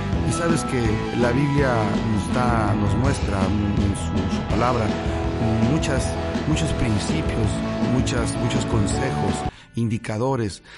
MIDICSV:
0, 0, Header, 1, 8, 480
1, 0, Start_track
1, 0, Tempo, 365408
1, 176, Time_signature, 4, 2, 24, 8
1, 12466, End_track
2, 0, Start_track
2, 0, Title_t, "Harmonica"
2, 0, Program_c, 0, 22
2, 418, Note_on_c, 0, 76, 115
2, 882, Note_off_c, 0, 76, 0
2, 920, Note_on_c, 0, 79, 101
2, 1150, Note_on_c, 0, 83, 107
2, 1170, Note_off_c, 0, 79, 0
2, 1375, Note_off_c, 0, 83, 0
2, 1398, Note_on_c, 0, 79, 105
2, 1614, Note_off_c, 0, 79, 0
2, 1622, Note_on_c, 0, 83, 125
2, 3012, Note_off_c, 0, 83, 0
2, 12466, End_track
3, 0, Start_track
3, 0, Title_t, "Transistor combo organ"
3, 0, Program_c, 1, 18
3, 0, Note_on_c, 1, 76, 67
3, 0, Note_on_c, 1, 80, 86
3, 140, Note_off_c, 1, 76, 0
3, 151, Note_off_c, 1, 80, 0
3, 176, Note_on_c, 1, 71, 79
3, 193, Note_on_c, 1, 76, 73
3, 203, Note_on_c, 1, 80, 91
3, 3956, Note_off_c, 1, 71, 0
3, 3965, Note_off_c, 1, 76, 0
3, 3970, Note_off_c, 1, 80, 0
3, 4034, Note_on_c, 1, 71, 73
3, 4044, Note_on_c, 1, 76, 74
3, 4068, Note_on_c, 1, 80, 90
3, 5900, Note_off_c, 1, 71, 0
3, 5906, Note_off_c, 1, 76, 0
3, 5918, Note_off_c, 1, 80, 0
3, 5935, Note_on_c, 1, 71, 74
3, 5966, Note_on_c, 1, 76, 66
3, 5982, Note_on_c, 1, 80, 75
3, 9723, Note_off_c, 1, 71, 0
3, 9724, Note_on_c, 1, 69, 72
3, 9738, Note_off_c, 1, 76, 0
3, 9740, Note_on_c, 1, 73, 64
3, 9746, Note_off_c, 1, 80, 0
3, 9767, Note_on_c, 1, 76, 78
3, 11634, Note_off_c, 1, 69, 0
3, 11643, Note_off_c, 1, 73, 0
3, 11656, Note_off_c, 1, 76, 0
3, 11687, Note_on_c, 1, 69, 71
3, 11705, Note_on_c, 1, 74, 67
3, 11705, Note_on_c, 1, 78, 81
3, 12466, Note_off_c, 1, 69, 0
3, 12466, Note_off_c, 1, 74, 0
3, 12466, Note_off_c, 1, 78, 0
3, 12466, End_track
4, 0, Start_track
4, 0, Title_t, "Overdriven electric guitar"
4, 0, Program_c, 2, 29
4, 0, Note_on_c, 2, 43, 94
4, 0, Note_on_c, 2, 55, 111
4, 166, Note_off_c, 2, 43, 0
4, 174, Note_off_c, 2, 55, 0
4, 187, Note_on_c, 2, 40, 98
4, 197, Note_on_c, 2, 52, 113
4, 387, Note_off_c, 2, 40, 0
4, 402, Note_on_c, 2, 40, 80
4, 419, Note_off_c, 2, 52, 0
4, 601, Note_off_c, 2, 40, 0
4, 647, Note_on_c, 2, 47, 108
4, 664, Note_on_c, 2, 59, 111
4, 880, Note_on_c, 2, 40, 73
4, 884, Note_off_c, 2, 47, 0
4, 892, Note_off_c, 2, 59, 0
4, 1079, Note_off_c, 2, 40, 0
4, 1119, Note_on_c, 2, 45, 105
4, 1122, Note_on_c, 2, 57, 118
4, 1360, Note_off_c, 2, 45, 0
4, 1361, Note_off_c, 2, 57, 0
4, 1570, Note_on_c, 2, 40, 96
4, 1576, Note_on_c, 2, 52, 111
4, 1825, Note_off_c, 2, 40, 0
4, 1827, Note_off_c, 2, 52, 0
4, 2068, Note_on_c, 2, 45, 99
4, 2077, Note_on_c, 2, 57, 112
4, 2553, Note_off_c, 2, 45, 0
4, 2557, Note_off_c, 2, 57, 0
4, 2561, Note_on_c, 2, 43, 106
4, 2574, Note_on_c, 2, 55, 117
4, 2795, Note_off_c, 2, 43, 0
4, 2800, Note_on_c, 2, 40, 77
4, 2806, Note_off_c, 2, 55, 0
4, 2998, Note_off_c, 2, 40, 0
4, 3015, Note_on_c, 2, 45, 107
4, 3032, Note_on_c, 2, 57, 119
4, 3245, Note_on_c, 2, 40, 95
4, 3264, Note_on_c, 2, 52, 104
4, 3266, Note_off_c, 2, 45, 0
4, 3274, Note_off_c, 2, 57, 0
4, 3497, Note_off_c, 2, 40, 0
4, 3503, Note_on_c, 2, 43, 105
4, 3508, Note_off_c, 2, 52, 0
4, 3513, Note_on_c, 2, 55, 103
4, 3988, Note_off_c, 2, 43, 0
4, 3994, Note_off_c, 2, 55, 0
4, 5891, Note_on_c, 2, 40, 87
4, 5903, Note_on_c, 2, 47, 89
4, 5905, Note_on_c, 2, 52, 98
4, 5916, Note_on_c, 2, 56, 90
4, 5928, Note_on_c, 2, 59, 102
4, 5935, Note_on_c, 2, 64, 108
4, 6155, Note_off_c, 2, 64, 0
4, 6160, Note_on_c, 2, 64, 80
4, 6170, Note_off_c, 2, 59, 0
4, 6176, Note_on_c, 2, 59, 74
4, 6178, Note_off_c, 2, 56, 0
4, 6183, Note_on_c, 2, 56, 68
4, 6188, Note_off_c, 2, 52, 0
4, 6193, Note_on_c, 2, 52, 67
4, 6377, Note_off_c, 2, 52, 0
4, 6382, Note_off_c, 2, 56, 0
4, 6382, Note_on_c, 2, 52, 82
4, 6387, Note_on_c, 2, 56, 83
4, 6394, Note_off_c, 2, 47, 0
4, 6397, Note_off_c, 2, 59, 0
4, 6403, Note_on_c, 2, 59, 85
4, 6432, Note_off_c, 2, 64, 0
4, 6437, Note_on_c, 2, 64, 95
4, 6622, Note_off_c, 2, 64, 0
4, 6627, Note_on_c, 2, 64, 80
4, 6635, Note_off_c, 2, 59, 0
4, 6640, Note_on_c, 2, 59, 72
4, 6649, Note_off_c, 2, 56, 0
4, 6654, Note_on_c, 2, 56, 72
4, 6669, Note_off_c, 2, 52, 0
4, 6674, Note_on_c, 2, 52, 64
4, 7104, Note_off_c, 2, 59, 0
4, 7106, Note_off_c, 2, 64, 0
4, 7111, Note_on_c, 2, 64, 82
4, 7120, Note_on_c, 2, 59, 71
4, 7126, Note_off_c, 2, 56, 0
4, 7142, Note_on_c, 2, 56, 75
4, 7150, Note_off_c, 2, 52, 0
4, 7155, Note_on_c, 2, 52, 67
4, 7324, Note_off_c, 2, 40, 0
4, 7329, Note_on_c, 2, 40, 88
4, 7343, Note_off_c, 2, 56, 0
4, 7346, Note_off_c, 2, 52, 0
4, 7350, Note_on_c, 2, 47, 100
4, 7351, Note_on_c, 2, 52, 102
4, 7358, Note_off_c, 2, 59, 0
4, 7359, Note_on_c, 2, 56, 103
4, 7369, Note_off_c, 2, 64, 0
4, 7374, Note_on_c, 2, 59, 99
4, 7375, Note_on_c, 2, 64, 113
4, 7809, Note_off_c, 2, 40, 0
4, 7820, Note_off_c, 2, 47, 0
4, 7824, Note_on_c, 2, 40, 93
4, 7831, Note_off_c, 2, 52, 0
4, 7836, Note_on_c, 2, 47, 89
4, 7837, Note_on_c, 2, 52, 93
4, 7839, Note_off_c, 2, 56, 0
4, 7843, Note_off_c, 2, 59, 0
4, 7855, Note_on_c, 2, 56, 99
4, 7858, Note_on_c, 2, 59, 105
4, 7865, Note_off_c, 2, 64, 0
4, 7870, Note_on_c, 2, 64, 108
4, 8073, Note_off_c, 2, 64, 0
4, 8079, Note_off_c, 2, 59, 0
4, 8079, Note_on_c, 2, 64, 84
4, 8090, Note_off_c, 2, 56, 0
4, 8095, Note_on_c, 2, 59, 71
4, 8105, Note_on_c, 2, 56, 71
4, 8119, Note_off_c, 2, 52, 0
4, 8124, Note_on_c, 2, 52, 67
4, 8316, Note_off_c, 2, 40, 0
4, 8321, Note_off_c, 2, 52, 0
4, 8322, Note_off_c, 2, 47, 0
4, 8324, Note_off_c, 2, 56, 0
4, 8326, Note_on_c, 2, 52, 89
4, 8340, Note_on_c, 2, 56, 88
4, 8351, Note_off_c, 2, 59, 0
4, 8367, Note_on_c, 2, 59, 90
4, 8377, Note_off_c, 2, 64, 0
4, 8382, Note_on_c, 2, 64, 97
4, 8542, Note_off_c, 2, 64, 0
4, 8547, Note_on_c, 2, 64, 74
4, 8552, Note_off_c, 2, 59, 0
4, 8566, Note_off_c, 2, 56, 0
4, 8568, Note_on_c, 2, 59, 76
4, 8582, Note_on_c, 2, 56, 68
4, 8599, Note_off_c, 2, 52, 0
4, 8604, Note_on_c, 2, 52, 62
4, 9017, Note_off_c, 2, 64, 0
4, 9032, Note_on_c, 2, 64, 78
4, 9034, Note_off_c, 2, 59, 0
4, 9049, Note_off_c, 2, 56, 0
4, 9050, Note_on_c, 2, 59, 72
4, 9065, Note_on_c, 2, 56, 69
4, 9074, Note_off_c, 2, 52, 0
4, 9089, Note_on_c, 2, 52, 64
4, 9271, Note_on_c, 2, 40, 90
4, 9281, Note_off_c, 2, 52, 0
4, 9283, Note_on_c, 2, 47, 101
4, 9295, Note_off_c, 2, 56, 0
4, 9296, Note_off_c, 2, 59, 0
4, 9297, Note_on_c, 2, 52, 93
4, 9302, Note_off_c, 2, 64, 0
4, 9311, Note_on_c, 2, 56, 102
4, 9312, Note_on_c, 2, 59, 101
4, 9317, Note_on_c, 2, 64, 107
4, 9747, Note_off_c, 2, 40, 0
4, 9753, Note_off_c, 2, 47, 0
4, 9756, Note_off_c, 2, 52, 0
4, 9763, Note_on_c, 2, 45, 92
4, 9767, Note_off_c, 2, 56, 0
4, 9767, Note_off_c, 2, 59, 0
4, 9770, Note_off_c, 2, 64, 0
4, 9771, Note_on_c, 2, 52, 99
4, 9794, Note_on_c, 2, 57, 99
4, 9801, Note_on_c, 2, 61, 104
4, 9821, Note_on_c, 2, 64, 113
4, 9990, Note_off_c, 2, 64, 0
4, 10005, Note_on_c, 2, 64, 82
4, 10010, Note_off_c, 2, 61, 0
4, 10026, Note_on_c, 2, 61, 72
4, 10048, Note_off_c, 2, 57, 0
4, 10054, Note_on_c, 2, 57, 72
4, 10208, Note_off_c, 2, 52, 0
4, 10224, Note_on_c, 2, 52, 72
4, 10235, Note_off_c, 2, 57, 0
4, 10235, Note_off_c, 2, 61, 0
4, 10240, Note_on_c, 2, 57, 90
4, 10248, Note_off_c, 2, 45, 0
4, 10251, Note_on_c, 2, 61, 86
4, 10261, Note_off_c, 2, 64, 0
4, 10277, Note_on_c, 2, 64, 101
4, 10459, Note_off_c, 2, 64, 0
4, 10475, Note_on_c, 2, 64, 75
4, 10486, Note_off_c, 2, 61, 0
4, 10501, Note_on_c, 2, 61, 64
4, 10517, Note_off_c, 2, 57, 0
4, 10522, Note_on_c, 2, 57, 66
4, 10719, Note_off_c, 2, 52, 0
4, 10947, Note_off_c, 2, 64, 0
4, 10963, Note_on_c, 2, 64, 77
4, 10977, Note_off_c, 2, 61, 0
4, 10993, Note_on_c, 2, 61, 68
4, 10996, Note_off_c, 2, 57, 0
4, 11012, Note_on_c, 2, 57, 63
4, 11205, Note_on_c, 2, 45, 96
4, 11228, Note_off_c, 2, 57, 0
4, 11230, Note_off_c, 2, 61, 0
4, 11230, Note_on_c, 2, 52, 89
4, 11243, Note_off_c, 2, 64, 0
4, 11244, Note_on_c, 2, 57, 109
4, 11246, Note_on_c, 2, 61, 105
4, 11259, Note_on_c, 2, 64, 106
4, 11678, Note_off_c, 2, 45, 0
4, 11690, Note_off_c, 2, 52, 0
4, 11697, Note_off_c, 2, 57, 0
4, 11698, Note_off_c, 2, 61, 0
4, 11699, Note_on_c, 2, 50, 91
4, 11704, Note_off_c, 2, 64, 0
4, 11723, Note_on_c, 2, 57, 96
4, 11724, Note_on_c, 2, 62, 94
4, 11737, Note_on_c, 2, 66, 101
4, 11913, Note_off_c, 2, 66, 0
4, 11929, Note_on_c, 2, 66, 80
4, 11946, Note_off_c, 2, 62, 0
4, 11962, Note_off_c, 2, 57, 0
4, 11962, Note_on_c, 2, 62, 74
4, 11978, Note_on_c, 2, 57, 67
4, 12135, Note_off_c, 2, 50, 0
4, 12151, Note_on_c, 2, 50, 80
4, 12163, Note_off_c, 2, 57, 0
4, 12178, Note_off_c, 2, 62, 0
4, 12179, Note_on_c, 2, 57, 87
4, 12194, Note_on_c, 2, 62, 86
4, 12201, Note_off_c, 2, 66, 0
4, 12217, Note_on_c, 2, 66, 88
4, 12366, Note_off_c, 2, 66, 0
4, 12382, Note_on_c, 2, 66, 71
4, 12393, Note_off_c, 2, 62, 0
4, 12409, Note_on_c, 2, 62, 66
4, 12420, Note_off_c, 2, 57, 0
4, 12466, Note_off_c, 2, 50, 0
4, 12466, Note_off_c, 2, 62, 0
4, 12466, Note_off_c, 2, 66, 0
4, 12466, End_track
5, 0, Start_track
5, 0, Title_t, "Fingered electric bass"
5, 0, Program_c, 3, 33
5, 0, Note_on_c, 3, 31, 105
5, 140, Note_off_c, 3, 31, 0
5, 164, Note_on_c, 3, 28, 112
5, 393, Note_off_c, 3, 28, 0
5, 403, Note_on_c, 3, 28, 92
5, 632, Note_off_c, 3, 28, 0
5, 647, Note_on_c, 3, 35, 97
5, 859, Note_off_c, 3, 35, 0
5, 867, Note_on_c, 3, 28, 76
5, 1103, Note_off_c, 3, 28, 0
5, 1130, Note_on_c, 3, 33, 102
5, 1349, Note_off_c, 3, 33, 0
5, 1595, Note_on_c, 3, 28, 111
5, 1827, Note_off_c, 3, 28, 0
5, 2080, Note_on_c, 3, 33, 107
5, 2532, Note_off_c, 3, 33, 0
5, 2560, Note_on_c, 3, 31, 103
5, 2780, Note_off_c, 3, 31, 0
5, 2788, Note_on_c, 3, 28, 85
5, 3022, Note_off_c, 3, 28, 0
5, 3043, Note_on_c, 3, 33, 98
5, 3254, Note_off_c, 3, 33, 0
5, 3262, Note_on_c, 3, 28, 102
5, 3494, Note_off_c, 3, 28, 0
5, 3502, Note_on_c, 3, 31, 108
5, 4007, Note_off_c, 3, 31, 0
5, 4007, Note_on_c, 3, 28, 107
5, 4210, Note_off_c, 3, 28, 0
5, 4225, Note_on_c, 3, 28, 93
5, 4437, Note_off_c, 3, 28, 0
5, 4492, Note_on_c, 3, 28, 94
5, 4894, Note_off_c, 3, 28, 0
5, 4950, Note_on_c, 3, 28, 105
5, 5159, Note_off_c, 3, 28, 0
5, 5197, Note_on_c, 3, 28, 101
5, 5403, Note_off_c, 3, 28, 0
5, 5435, Note_on_c, 3, 28, 103
5, 5642, Note_off_c, 3, 28, 0
5, 5691, Note_on_c, 3, 28, 99
5, 5891, Note_off_c, 3, 28, 0
5, 5914, Note_on_c, 3, 28, 107
5, 6091, Note_off_c, 3, 28, 0
5, 6166, Note_on_c, 3, 28, 91
5, 6339, Note_off_c, 3, 28, 0
5, 6409, Note_on_c, 3, 28, 95
5, 6581, Note_off_c, 3, 28, 0
5, 6643, Note_on_c, 3, 28, 88
5, 6817, Note_off_c, 3, 28, 0
5, 6889, Note_on_c, 3, 28, 89
5, 7061, Note_off_c, 3, 28, 0
5, 7126, Note_on_c, 3, 28, 92
5, 7299, Note_off_c, 3, 28, 0
5, 7361, Note_on_c, 3, 28, 101
5, 7536, Note_off_c, 3, 28, 0
5, 7608, Note_on_c, 3, 28, 92
5, 7781, Note_off_c, 3, 28, 0
5, 7840, Note_on_c, 3, 28, 100
5, 8016, Note_off_c, 3, 28, 0
5, 8077, Note_on_c, 3, 28, 96
5, 8254, Note_off_c, 3, 28, 0
5, 8319, Note_on_c, 3, 28, 88
5, 8496, Note_off_c, 3, 28, 0
5, 8569, Note_on_c, 3, 28, 84
5, 8742, Note_off_c, 3, 28, 0
5, 8816, Note_on_c, 3, 28, 95
5, 8987, Note_off_c, 3, 28, 0
5, 9058, Note_on_c, 3, 28, 95
5, 9228, Note_off_c, 3, 28, 0
5, 9288, Note_on_c, 3, 28, 99
5, 9462, Note_off_c, 3, 28, 0
5, 9539, Note_on_c, 3, 32, 100
5, 9709, Note_off_c, 3, 32, 0
5, 9766, Note_on_c, 3, 33, 104
5, 9942, Note_off_c, 3, 33, 0
5, 10008, Note_on_c, 3, 33, 96
5, 10183, Note_off_c, 3, 33, 0
5, 10242, Note_on_c, 3, 33, 91
5, 10420, Note_off_c, 3, 33, 0
5, 10495, Note_on_c, 3, 33, 90
5, 10668, Note_off_c, 3, 33, 0
5, 10739, Note_on_c, 3, 33, 92
5, 10911, Note_off_c, 3, 33, 0
5, 10962, Note_on_c, 3, 33, 92
5, 11140, Note_off_c, 3, 33, 0
5, 11205, Note_on_c, 3, 33, 101
5, 11382, Note_off_c, 3, 33, 0
5, 11457, Note_on_c, 3, 33, 91
5, 11630, Note_off_c, 3, 33, 0
5, 11703, Note_on_c, 3, 38, 97
5, 11875, Note_off_c, 3, 38, 0
5, 11949, Note_on_c, 3, 38, 96
5, 12119, Note_off_c, 3, 38, 0
5, 12178, Note_on_c, 3, 38, 92
5, 12353, Note_off_c, 3, 38, 0
5, 12417, Note_on_c, 3, 38, 88
5, 12466, Note_off_c, 3, 38, 0
5, 12466, End_track
6, 0, Start_track
6, 0, Title_t, "Muted fingered electric bass strokes"
6, 1357, Note_on_c, 9, 29, 41
6, 1488, Note_off_c, 9, 29, 0
6, 1851, Note_on_c, 9, 29, 43
6, 1983, Note_off_c, 9, 29, 0
6, 12466, End_track
7, 0, Start_track
7, 0, Title_t, "Muted overdriven electric guitar strokes"
7, 1340, Note_on_c, 9, 29, 63
7, 1471, Note_off_c, 9, 29, 0
7, 1850, Note_on_c, 9, 29, 65
7, 1982, Note_off_c, 9, 29, 0
7, 12466, End_track
8, 0, Start_track
8, 0, Title_t, "Drums"
8, 167, Note_on_c, 9, 36, 111
8, 178, Note_on_c, 9, 46, 83
8, 298, Note_off_c, 9, 36, 0
8, 309, Note_off_c, 9, 46, 0
8, 409, Note_on_c, 9, 46, 70
8, 541, Note_off_c, 9, 46, 0
8, 638, Note_on_c, 9, 46, 89
8, 651, Note_on_c, 9, 38, 127
8, 769, Note_off_c, 9, 46, 0
8, 782, Note_off_c, 9, 38, 0
8, 892, Note_on_c, 9, 46, 65
8, 1023, Note_off_c, 9, 46, 0
8, 1121, Note_on_c, 9, 36, 116
8, 1124, Note_on_c, 9, 46, 85
8, 1252, Note_off_c, 9, 36, 0
8, 1255, Note_off_c, 9, 46, 0
8, 1363, Note_on_c, 9, 46, 72
8, 1494, Note_off_c, 9, 46, 0
8, 1591, Note_on_c, 9, 46, 87
8, 1604, Note_on_c, 9, 38, 121
8, 1722, Note_off_c, 9, 46, 0
8, 1735, Note_off_c, 9, 38, 0
8, 1835, Note_on_c, 9, 46, 64
8, 1966, Note_off_c, 9, 46, 0
8, 2072, Note_on_c, 9, 46, 97
8, 2076, Note_on_c, 9, 36, 107
8, 2204, Note_off_c, 9, 46, 0
8, 2207, Note_off_c, 9, 36, 0
8, 2310, Note_on_c, 9, 46, 71
8, 2442, Note_off_c, 9, 46, 0
8, 2544, Note_on_c, 9, 46, 97
8, 2557, Note_on_c, 9, 38, 127
8, 2675, Note_off_c, 9, 46, 0
8, 2688, Note_off_c, 9, 38, 0
8, 2790, Note_on_c, 9, 46, 72
8, 2922, Note_off_c, 9, 46, 0
8, 3045, Note_on_c, 9, 38, 71
8, 3177, Note_off_c, 9, 38, 0
8, 3272, Note_on_c, 9, 36, 122
8, 3404, Note_off_c, 9, 36, 0
8, 3516, Note_on_c, 9, 45, 100
8, 3647, Note_off_c, 9, 45, 0
8, 3765, Note_on_c, 9, 43, 100
8, 3896, Note_off_c, 9, 43, 0
8, 3998, Note_on_c, 9, 36, 120
8, 4003, Note_on_c, 9, 49, 118
8, 4003, Note_on_c, 9, 57, 64
8, 4129, Note_off_c, 9, 36, 0
8, 4134, Note_off_c, 9, 49, 0
8, 4134, Note_off_c, 9, 57, 0
8, 4233, Note_on_c, 9, 36, 89
8, 4364, Note_off_c, 9, 36, 0
8, 4472, Note_on_c, 9, 57, 72
8, 4485, Note_on_c, 9, 38, 123
8, 4603, Note_off_c, 9, 57, 0
8, 4616, Note_off_c, 9, 38, 0
8, 4954, Note_on_c, 9, 36, 118
8, 4976, Note_on_c, 9, 38, 74
8, 5086, Note_off_c, 9, 36, 0
8, 5108, Note_off_c, 9, 38, 0
8, 5459, Note_on_c, 9, 38, 102
8, 5590, Note_off_c, 9, 38, 0
8, 5678, Note_on_c, 9, 38, 100
8, 5809, Note_off_c, 9, 38, 0
8, 5913, Note_on_c, 9, 36, 116
8, 5913, Note_on_c, 9, 49, 116
8, 6044, Note_off_c, 9, 36, 0
8, 6044, Note_off_c, 9, 49, 0
8, 6161, Note_on_c, 9, 46, 65
8, 6292, Note_off_c, 9, 46, 0
8, 6407, Note_on_c, 9, 46, 88
8, 6421, Note_on_c, 9, 38, 114
8, 6539, Note_off_c, 9, 46, 0
8, 6552, Note_off_c, 9, 38, 0
8, 6643, Note_on_c, 9, 36, 91
8, 6646, Note_on_c, 9, 46, 61
8, 6774, Note_off_c, 9, 36, 0
8, 6777, Note_off_c, 9, 46, 0
8, 6886, Note_on_c, 9, 36, 92
8, 6898, Note_on_c, 9, 46, 80
8, 7017, Note_off_c, 9, 36, 0
8, 7029, Note_off_c, 9, 46, 0
8, 7142, Note_on_c, 9, 46, 64
8, 7273, Note_off_c, 9, 46, 0
8, 7377, Note_on_c, 9, 46, 82
8, 7390, Note_on_c, 9, 38, 109
8, 7508, Note_off_c, 9, 46, 0
8, 7521, Note_off_c, 9, 38, 0
8, 7605, Note_on_c, 9, 36, 85
8, 7616, Note_on_c, 9, 46, 62
8, 7736, Note_off_c, 9, 36, 0
8, 7747, Note_off_c, 9, 46, 0
8, 7845, Note_on_c, 9, 36, 106
8, 7853, Note_on_c, 9, 46, 83
8, 7977, Note_off_c, 9, 36, 0
8, 7985, Note_off_c, 9, 46, 0
8, 8090, Note_on_c, 9, 46, 70
8, 8222, Note_off_c, 9, 46, 0
8, 8326, Note_on_c, 9, 46, 95
8, 8339, Note_on_c, 9, 38, 127
8, 8457, Note_off_c, 9, 46, 0
8, 8470, Note_off_c, 9, 38, 0
8, 8568, Note_on_c, 9, 36, 86
8, 8570, Note_on_c, 9, 46, 69
8, 8699, Note_off_c, 9, 36, 0
8, 8701, Note_off_c, 9, 46, 0
8, 8809, Note_on_c, 9, 36, 92
8, 8812, Note_on_c, 9, 46, 90
8, 8940, Note_off_c, 9, 36, 0
8, 8943, Note_off_c, 9, 46, 0
8, 9043, Note_on_c, 9, 46, 69
8, 9174, Note_off_c, 9, 46, 0
8, 9300, Note_on_c, 9, 46, 88
8, 9313, Note_on_c, 9, 38, 116
8, 9431, Note_off_c, 9, 46, 0
8, 9444, Note_off_c, 9, 38, 0
8, 9534, Note_on_c, 9, 46, 66
8, 9535, Note_on_c, 9, 36, 91
8, 9665, Note_off_c, 9, 46, 0
8, 9666, Note_off_c, 9, 36, 0
8, 9764, Note_on_c, 9, 46, 89
8, 9771, Note_on_c, 9, 36, 107
8, 9896, Note_off_c, 9, 46, 0
8, 9902, Note_off_c, 9, 36, 0
8, 10018, Note_on_c, 9, 46, 72
8, 10149, Note_off_c, 9, 46, 0
8, 10262, Note_on_c, 9, 46, 84
8, 10275, Note_on_c, 9, 38, 125
8, 10393, Note_off_c, 9, 46, 0
8, 10406, Note_off_c, 9, 38, 0
8, 10497, Note_on_c, 9, 36, 91
8, 10498, Note_on_c, 9, 46, 67
8, 10628, Note_off_c, 9, 36, 0
8, 10629, Note_off_c, 9, 46, 0
8, 10740, Note_on_c, 9, 36, 93
8, 10741, Note_on_c, 9, 46, 83
8, 10871, Note_off_c, 9, 36, 0
8, 10872, Note_off_c, 9, 46, 0
8, 10994, Note_on_c, 9, 46, 64
8, 11126, Note_off_c, 9, 46, 0
8, 11218, Note_on_c, 9, 46, 77
8, 11231, Note_on_c, 9, 38, 121
8, 11349, Note_off_c, 9, 46, 0
8, 11362, Note_off_c, 9, 38, 0
8, 11459, Note_on_c, 9, 36, 92
8, 11462, Note_on_c, 9, 46, 62
8, 11591, Note_off_c, 9, 36, 0
8, 11594, Note_off_c, 9, 46, 0
8, 11701, Note_on_c, 9, 36, 110
8, 11701, Note_on_c, 9, 46, 83
8, 11832, Note_off_c, 9, 36, 0
8, 11832, Note_off_c, 9, 46, 0
8, 11945, Note_on_c, 9, 46, 67
8, 12076, Note_off_c, 9, 46, 0
8, 12180, Note_on_c, 9, 46, 92
8, 12193, Note_on_c, 9, 38, 118
8, 12311, Note_off_c, 9, 46, 0
8, 12325, Note_off_c, 9, 38, 0
8, 12418, Note_on_c, 9, 36, 90
8, 12421, Note_on_c, 9, 46, 64
8, 12466, Note_off_c, 9, 36, 0
8, 12466, Note_off_c, 9, 46, 0
8, 12466, End_track
0, 0, End_of_file